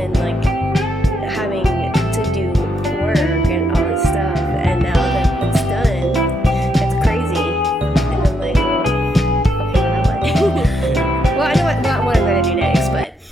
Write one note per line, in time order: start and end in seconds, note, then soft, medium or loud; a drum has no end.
0.00 0.13 E3 medium
0.00 0.14 E3 medium
0.00 0.14 B3 soft
0.00 0.17 B3 medium
0.00 0.15 D4 medium
0.00 0.17 D4 medium
0.00 0.15 G4 medium
0.13 0.52 A1 loud
0.13 0.44 A2 medium
0.13 0.70 E3 medium
0.13 0.45 E3 medium
0.13 0.45 G3 medium
0.13 0.70 A3 medium
0.13 0.70 C4 medium
0.13 0.43 C4 medium
0.13 0.42 E4 medium
0.13 0.71 G4 medium
0.13 kick medium
0.13 closed hi-hat medium
0.43 1.34 G3 soft
0.43 1.35 C4 soft
0.43 1.34 E4 soft
0.43 0.74 G4 medium
0.43 kick medium
0.43 closed hi-hat medium
0.61 1.61 G1 medium
0.75 1.18 A4 loud
0.75 snare medium
0.75 closed hi-hat medium
1.04 1.24 E3 medium
1.04 1.24 A3 medium
1.04 1.25 C4 medium
1.04 1.25 G4 medium
1.04 kick medium
1.04 closed hi-hat medium
1.18 1.31 G4 loud
1.34 1.93 E3 medium
1.34 2.10 E3 medium
1.34 1.95 G3 medium
1.34 2.10 A3 medium
1.34 2.10 C4 medium
1.34 1.96 C4 medium
1.34 1.96 E4 medium
1.34 2.11 G4 medium
1.34 closed hi-hat medium
1.64 1.89 E1 medium
1.64 1.93 G4 medium
1.64 kick medium
1.64 closed hi-hat medium
1.94 2.19 A1 medium
1.94 2.55 E3 soft
1.94 2.55 G3 medium
1.94 2.56 C4 medium
1.94 2.56 E4 medium
1.94 2.51 A4 loud
1.94 snare loud
1.94 closed hi-hat medium
2.24 2.49 F1 medium
2.24 closed hi-hat medium
2.54 2.92 G1 medium
2.54 2.85 G2 medium
2.54 2.85 D3 medium
2.54 3.10 F3 medium
2.54 2.85 F3 medium
2.54 3.11 B3 medium
2.54 2.86 B3 medium
2.54 3.11 D4 medium
2.54 2.85 D4 medium
2.54 3.12 G4 medium
2.54 kick loud
2.54 closed hi-hat medium
2.84 3.76 B3 soft
2.84 3.15 D4 medium
2.84 3.76 D4 soft
2.84 closed hi-hat medium
2.89 3.75 F3 soft
3.01 3.12 F1 medium
3.15 3.39 D2 medium
3.15 3.76 E4 medium
3.15 snare loud
3.15 closed hi-hat medium
3.44 3.93 F2 medium
3.44 3.64 F3 medium
3.44 3.64 B3 medium
3.44 3.65 D4 medium
3.44 3.65 G4 medium
3.44 kick medium
3.44 closed hi-hat medium
3.73 4.34 D3 medium
3.73 4.49 F3 medium
3.73 4.35 F3 medium
3.73 4.50 B3 medium
3.73 4.36 B3 medium
3.73 4.50 D4 medium
3.73 4.36 D4 medium
3.73 4.62 F4 medium
3.73 4.50 G4 medium
3.73 kick medium
3.73 closed hi-hat medium
4.04 4.29 D2 medium
4.04 4.61 G4 medium
4.04 kick medium
4.04 closed hi-hat medium
4.35 4.59 D2 medium
4.35 4.94 D3 soft
4.35 4.95 F3 soft
4.35 4.97 B3 medium
4.35 4.97 D4 medium
4.35 snare medium
4.51 high tom medium
4.64 4.89 B1 medium
4.64 4.97 A4 medium
4.64 mid tom medium
4.81 floor tom medium
4.94 5.32 C2 loud
4.94 6.15 C3 medium
4.94 5.69 E3 medium
4.94 6.14 G3 medium
4.94 5.70 B3 medium
4.94 7.05 B3 medium
4.94 5.70 C4 medium
4.94 5.71 G4 medium
4.94 5.82 G4 medium
4.94 5.11 B4 loud
4.94 kick loud
4.94 crash medium
4.98 6.16 E4 medium
5.24 kick medium
5.24 closed hi-hat medium
5.41 5.53 A1 medium
5.41 5.55 D5 medium
5.55 5.80 G1 medium
5.55 5.71 E5 medium
5.55 snare loud
5.55 closed hi-hat medium
5.84 6.33 C2 medium
5.84 kick medium
5.84 closed hi-hat medium
6.02 6.15 C5 medium
6.13 6.89 E3 medium
6.13 6.89 G3 medium
6.13 7.05 G3 medium
6.13 6.90 C4 medium
6.13 6.24 E4 medium
6.13 7.08 E4 medium
6.13 6.90 G4 medium
6.13 closed hi-hat medium
6.45 6.69 B1 medium
6.45 7.06 G4 medium
6.45 6.74 C5 medium
6.45 kick medium
6.45 closed hi-hat medium
6.62 closed hi-hat soft
6.74 7.05 B1 loud
6.74 snare loud
6.74 closed hi-hat medium
7.04 7.67 E2 medium
7.04 8.01 E3 medium
7.04 7.94 E3 medium
7.04 8.01 B3 medium
7.04 7.94 B3 medium
7.04 7.95 D4 medium
7.04 8.02 D4 medium
7.04 7.34 A4 loud
7.04 8.02 G#5 medium
7.04 kick loud
7.04 closed hi-hat medium
7.35 8.22 G#4 medium
7.35 7.51 B4 loud
7.35 closed hi-hat medium
7.65 closed hi-hat medium
7.81 7.92 D2 medium
7.81 7.94 D5 medium
7.94 8.25 B1 medium
7.94 8.54 E3 medium
7.94 8.53 B3 medium
7.94 8.54 D4 medium
7.94 8.54 G#4 medium
7.94 8.12 E5 medium
7.94 snare loud
7.94 closed hi-hat medium
8.25 8.73 G#1 medium
8.25 kick medium
8.25 closed hi-hat medium
8.42 8.55 B4 medium
8.53 9.29 E3 medium
8.53 8.85 E3 medium
8.53 9.29 B3 medium
8.53 8.85 B3 medium
8.53 9.30 D4 medium
8.53 8.84 D4 medium
8.53 8.84 E4 medium
8.53 9.30 G#4 medium
8.53 8.85 G#4 medium
8.53 kick medium
8.53 closed hi-hat medium
8.84 9.10 C2 medium
8.84 9.74 B3 soft
8.84 9.74 D4 soft
8.84 9.45 G#4 loud
8.84 9.14 B4 medium
8.84 closed hi-hat medium
9.15 9.39 B1 medium
9.15 snare loud
9.15 closed hi-hat medium
9.45 9.69 G#1 medium
9.45 9.75 A4 loud
9.45 kick loud
9.45 closed hi-hat medium
9.73 10.13 A1 loud
9.73 10.34 A2 medium
9.73 10.49 E3 medium
9.73 10.33 E3 medium
9.73 10.35 G3 medium
9.73 10.49 A3 medium
9.73 10.35 C4 medium
9.73 10.50 C4 medium
9.73 10.36 G4 medium
9.73 10.50 G4 medium
9.73 10.61 G4 medium
9.73 9.90 C5 loud
9.73 kick loud
9.73 closed hi-hat medium
10.04 kick medium
10.04 closed hi-hat medium
10.22 10.33 E1 medium
10.22 10.35 D5 medium
10.34 10.59 E2 medium
10.34 10.94 E3 medium
10.34 10.97 G3 medium
10.34 10.98 C4 medium
10.34 10.98 G4 medium
10.34 10.51 E5 medium
10.34 snare loud
10.34 closed hi-hat medium
10.65 11.25 C2 loud
10.65 kick loud
10.65 closed hi-hat medium
10.83 10.95 C5 medium
10.93 12.15 A2 medium
10.93 11.69 E3 medium
10.93 12.16 E3 medium
10.93 11.69 A3 medium
10.93 11.70 C4 medium
10.93 11.24 E4 loud
10.93 11.70 G4 medium
10.93 closed hi-hat medium
10.97 12.14 G3 medium
10.97 12.16 C4 medium
10.97 12.17 G4 medium
11.24 11.49 A1 medium
11.24 11.85 G4 loud
11.24 11.53 C5 medium
11.24 kick medium
11.24 closed hi-hat medium
11.54 11.79 A1 medium
11.54 snare loud
11.54 closed hi-hat loud
11.84 12.09 G1 medium
11.84 12.01 A4 loud
11.84 snare soft
11.84 closed hi-hat medium
12.02 12.14 A4 loud
12.13 12.52 F1 loud
12.13 12.89 F3 medium
12.13 12.90 G#3 medium
12.13 13.04 G#3 medium
12.13 12.90 C4 medium
12.13 13.04 C4 medium
12.13 12.58 F4 loud
12.13 12.90 G4 medium
12.13 12.31 C5 loud
12.13 kick loud
12.13 closed hi-hat medium
12.17 13.04 G4 medium
12.44 closed hi-hat medium
12.61 12.72 E1 medium
12.61 13.03 G4 loud
12.61 12.75 D5 medium
12.74 13.00 C2 medium
12.74 12.91 E5 medium
12.74 snare loud
12.74 closed hi-hat medium